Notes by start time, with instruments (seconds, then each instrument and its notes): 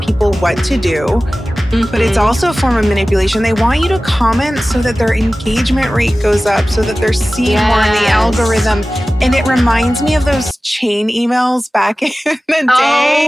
Already playing: analog synth pad D#2 G#2 C#3
0.08 kick, closed hi-hat
0.21 acid bass D#2, closed hi-hat
0.33 snare, open hi-hat
0.46 acid bass D#3, vibraphone F#4, closed hi-hat
0.58 acid bass D#2, kick, snare, clap, closed hi-hat
0.71 snare, closed hi-hat
0.83 acid bass F#2, open hi-hat
0.96 closed hi-hat
1.08 acid bass D#2, kick, closed hi-hat
1.21 closed hi-hat
1.33 acid bass D#3, open hi-hat, high woodblock
1.46 acid bass D#2, closed hi-hat
1.58 kick, clap, closed hi-hat
1.71 acid bass F#2, closed hi-hat
1.83 open hi-hat, high woodblock
1.96 acid bass D#2, closed hi-hat
2.08 kick, closed hi-hat
2.21 acid bass D#3, closed hi-hat
2.33 acid bass D#2, open hi-hat
2.46 closed hi-hat
2.58 acid bass F#2, kick, snare, clap, closed hi-hat
2.71 snare, closed hi-hat
2.83 acid bass D#2, snare, open hi-hat
2.96 closed hi-hat
3.08 acid bass D#3, kick, closed hi-hat
3.21 acid bass D#2, closed hi-hat
3.33 open hi-hat, high woodblock
3.46 acid bass F#2, closed hi-hat
3.58 kick, clap, closed hi-hat
3.71 acid bass D#2, closed hi-hat
3.83 open hi-hat, high woodblock
3.96 acid bass D#3, closed hi-hat
4.08 acid bass D#2, kick, closed hi-hat
4.21 closed hi-hat
4.33 acid bass F#2, snare, open hi-hat
4.46 closed hi-hat
4.58 acid bass D#2, kick, snare, clap, closed hi-hat
4.70 snare, closed hi-hat, high woodblock
4.83 acid bass D#3, open hi-hat
4.95 acid bass D#2, closed hi-hat
5.08 kick, closed hi-hat
5.20 acid bass F#2, snare, closed hi-hat
5.33 open hi-hat, high woodblock
5.46 acid bass D#1, snare, closed hi-hat
5.58 kick, clap, closed hi-hat, high tom
5.71 acid bass C#2, closed hi-hat, high tom
5.83 acid bass C#3, open hi-hat, high woodblock
5.95 acid bass D#2, kick, closed hi-hat, mid tom
6.08 acid bass D#2, analog synth pad D#2 A#2 F#3, string section D#4, vibraphone G#4, kick, closed hi-hat, crash, maracas
6.20 vibraphone G#4, closed hi-hat, maracas
6.33 acid bass F#2, string section G#4 F#5, snare, open hi-hat
6.44 string section C#5, closed hi-hat, maracas
6.58 acid bass D#2, kick, snare, clap, closed hi-hat, maracas
6.70 snare, closed hi-hat, maracas
6.83 acid bass D#3, vibraphone F#4, snare, open hi-hat
6.96 acid bass D#2, vibraphone F#4, closed hi-hat, maracas
7.07 kick, closed hi-hat, maracas
7.21 acid bass F#2, snare, closed hi-hat, maracas
7.33 open hi-hat, high woodblock
7.45 acid bass D#2, snare, closed hi-hat, maracas
7.57 kick, clap, closed hi-hat, maracas
7.70 acid bass D#3, closed hi-hat, maracas
7.83 acid bass D#2, open hi-hat, high woodblock
7.96 closed hi-hat, maracas
8.07 acid bass F#2, vibraphone D#4, kick, closed hi-hat, maracas
8.21 closed hi-hat, maracas
8.33 acid bass D#2, snare, open hi-hat
8.45 closed hi-hat, maracas
8.57 acid bass D#3, kick, snare, clap, closed hi-hat, maracas
8.71 acid bass D#2, snare, closed hi-hat, high woodblock, maracas
8.83 open hi-hat
8.95 acid bass F#2, closed hi-hat, maracas
9.07 kick, closed hi-hat, maracas
9.20 acid bass D#2, snare, closed hi-hat, maracas
9.33 open hi-hat, high woodblock
9.45 acid bass D#3, snare, closed hi-hat, maracas
9.57 acid bass D#2, kick, clap, closed hi-hat, maracas
9.70 closed hi-hat, maracas
9.83 acid bass F#2, open hi-hat, high woodblock
9.95 closed hi-hat, maracas
10.08 acid bass D#2, kick, closed hi-hat, maracas
10.21 closed hi-hat, maracas
10.33 acid bass D#3, snare, open hi-hat
10.45 acid bass D#2, closed hi-hat, maracas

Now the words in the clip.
people what to do Mm-hmm. But it's mm-hmm. also a form of manipulation. They want you to comment so that their engagement rate goes up, so that they're seeing yes. more in the algorithm. And it reminds me of those chain emails back in the oh day.